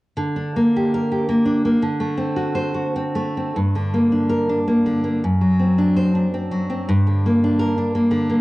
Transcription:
0.17 D3
0.36 D4
0.56 A#3
0.77 G4
0.94 A#4
1.12 G4
1.29 A#3
1.45 D4
1.65 A#3
1.82 D3
2.00 A3
2.17 C4
2.36 F#4
2.55 C5
2.74 F#4
2.96 C4
3.15 A3
3.37 C4
3.56 G2
3.75 D3
3.94 A#3
4.12 D4
4.29 A#4
4.49 D4
4.67 A#3
4.86 D3
5.04 A#3
5.24 F#2
5.41 F#3
5.60 C4
5.78 D4
5.96 C5
6.15 D4
6.34 C4
6.51 F#3
6.70 C4
6.89 G2
7.07 D3
7.26 A#3
7.44 D4
7.59 A#4
7.78 D4
7.95 A#3
8.11 D3
8.30 A#3

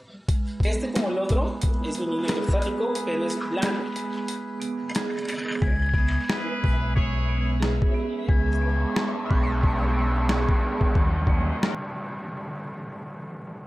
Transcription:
0.28 G#3 E4 G#4 B4, kick, closed hi-hat
0.60 B3, kick, closed hi-hat
0.95 G#3, cross-stick, snare, closed hi-hat
1.29 G#3, kick, closed hi-hat
1.61 G#3, kick, closed hi-hat
1.95 B3, closed hi-hat
2.26 G#4, cross-stick, snare, closed hi-hat
2.49 kick
2.61 B3, closed hi-hat
2.95 G#3, closed hi-hat
3.28 B3, closed hi-hat
3.61 G#3, cross-stick, snare, closed hi-hat
3.96 G#3, closed hi-hat
4.28 G#3, closed hi-hat
4.60 B3, closed hi-hat
4.95 G#4, cross-stick, snare, closed hi-hat
5.28 B3, closed hi-hat
5.61 C#2 G#3 C#4 B4 E5 G#6, kick
5.94 B3 C#4 E4 G#4, kick
6.28 G#3 E4 G#4 B4, cross-stick, snare
6.63 B1 G#3, kick
6.94 G#3 E4 G#4 C#5, kick
7.29 B3
7.60 G#4, cross-stick, snare
7.82 kick
7.94 B3
8.29 C#2 G#3 G#6, kick
8.61 B3
8.94 G#3, cross-stick, snare
9.30 B1 G#3, kick
9.62 G#3, kick
9.93 B3 E6
10.28 G#4 C#6, cross-stick, snare
10.49 kick
10.62 B3
10.81 kick
10.95 D#2 F#3 A#4 D#5, kick
11.27 A#3 C#4 E4 G#4, kick
11.62 F#3 D#4 F#4 A#4, cross-stick, snare

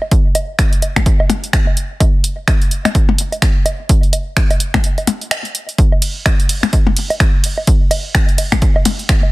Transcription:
0.02 low woodblock
0.11 kick, closed hi-hat
0.35 closed hi-hat, low woodblock
0.59 finger snap, kick, closed hi-hat
0.73 closed hi-hat
0.82 closed hi-hat, low woodblock
0.96 finger snap, kick, closed hi-hat, percussion blips
1.06 kick, closed hi-hat
1.20 low woodblock
1.30 closed hi-hat, percussion blips
1.44 closed hi-hat
1.53 finger snap, kick, closed hi-hat
1.67 low woodblock
1.77 closed hi-hat
2.00 kick, closed hi-hat, low woodblock
2.24 closed hi-hat
2.48 finger snap, kick, closed hi-hat, low woodblock
2.62 closed hi-hat
2.71 closed hi-hat
2.85 finger snap, closed hi-hat, percussion blips, low woodblock
2.95 kick, closed hi-hat
3.09 percussion blips
3.18 closed hi-hat
3.32 closed hi-hat, low woodblock
3.42 finger snap, kick, closed hi-hat
3.66 closed hi-hat, low woodblock
3.89 kick, closed hi-hat
4.03 closed hi-hat
4.13 closed hi-hat, low woodblock
4.37 finger snap, kick, closed hi-hat
4.51 closed hi-hat, low woodblock
4.60 closed hi-hat
4.74 finger snap, kick, closed hi-hat, percussion blips
4.84 closed hi-hat
4.98 closed hi-hat, low woodblock
5.07 closed hi-hat, percussion blips
5.21 closed hi-hat
5.31 finger snap, closed hi-hat, low woodblock
5.45 closed hi-hat
5.55 closed hi-hat
5.69 closed hi-hat
5.78 kick, closed hi-hat
5.92 low woodblock
6.02 closed hi-hat, ride
6.26 finger snap, kick, closed hi-hat, low woodblock
6.40 closed hi-hat
6.49 closed hi-hat, ride
6.63 finger snap, closed hi-hat, percussion blips
6.73 kick, closed hi-hat, low woodblock
6.87 percussion blips
6.97 closed hi-hat, ride
7.10 closed hi-hat, low woodblock
7.20 finger snap, kick, closed hi-hat
7.44 closed hi-hat, ride
7.58 low woodblock
7.67 kick, closed hi-hat
7.91 closed hi-hat, ride, low woodblock
8.15 finger snap, kick, closed hi-hat
8.29 closed hi-hat
8.38 closed hi-hat, ride, low woodblock
8.52 finger snap, kick, closed hi-hat, percussion blips
8.62 kick, closed hi-hat
8.76 low woodblock
8.85 closed hi-hat, ride, percussion blips
8.99 closed hi-hat
9.09 finger snap, kick, closed hi-hat
9.23 low woodblock

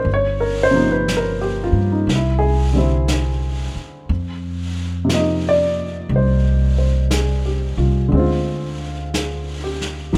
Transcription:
0.05 G1, brush sweep
0.14 C#5
0.40 A#4
0.63 C5
0.71 C3 F3 A#3
0.76 D#4
0.91 B4
1.08 brush sweep, snare, hi-hat pedal
1.17 A#4
1.41 G4
1.64 F4
1.72 G2
1.92 D#4
2.07 C2, brush sweep, snare
2.15 E4
2.39 G#4
2.73 D3 G3 C4
2.78 E4
3.08 brush sweep, snare, hi-hat pedal
3.75 muted upright bass stroke
4.08 F2, brush sweep
5.05 C3 F3
5.09 A#3, brush sweep, snare, hi-hat pedal
5.14 D#4 D#5
5.49 D5
6.09 C2, brush sweep
6.16 C5
6.78 C5
7.11 G#4, brush sweep, snare, hi-hat pedal
7.46 G4
7.77 C2 F4
8.08 D2 D3 G#3, brush sweep
8.15 C4
8.19 F4
9.14 G#4, brush sweep, snare, hi-hat pedal
9.64 G4
9.81 snare
10.13 G1 A#2 F3 D#4 G4

